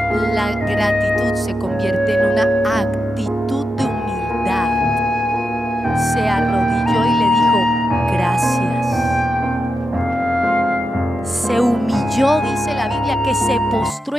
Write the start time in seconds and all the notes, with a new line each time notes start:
Already playing: C#1 C#2 F5
0.09 A#3 F4 G#4
0.61 C#1 C#2 D#5
1.14 A#3 F4 G#4
1.66 C#1 C#2 C#5
2.19 A#3 F4 G#4
2.72 C#1 C#2
3.25 A#3 F4 G#4
3.77 D1 D2 G#5
4.29 A#3 F4 A#4
4.81 D1 D2
5.33 A#3 F4 A#4
5.84 D#1 D#2 G5
6.36 A#3 D#4 A#4
6.86 D#1 D#2 A#5
7.39 A#3 D#4 A#4
7.90 E1 E2 G#5
8.42 A#3 C4 C5
8.92 E1 E2 G5
9.42 A#3 C4 C5
9.92 F1 F2 F5
10.43 G#3 F4 C5
10.93 F1 F2
11.43 G#3 F4 C5
11.91 C#1 C#2 G#5
12.42 G#3 F4 A#4
12.90 C#1 C#2 A#5
13.41 G#3 F4 A#4